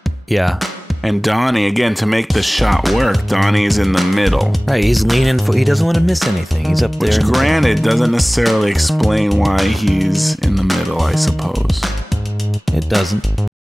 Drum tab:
CC |----------------|x---------------|----------------|----------------|
HH |----------------|xxxxxxxxxxxxxxxx|xxxxxxxxxxxxxxxx|xxxxxxxxxxxxxxxx|
CP |----x-----------|----x-------x---|----x-------x---|----x-------x---|
SD |----o-----------|----o-------o---|----o-------o---|----o-------o---|
BD |o--o--o---------|o--o--o---o-----|o--o------o-----|o--o--o---o-----|

CC |----------------|----------------|
HH |xxxxxxxxxxxxxxox|xxxxxxxxxxxxxxxx|
CP |----x-------x---|----x-------x---|
SD |----o-------o---|----o-------o---|
BD |o--o--o---o-----|o--o--o---o-----|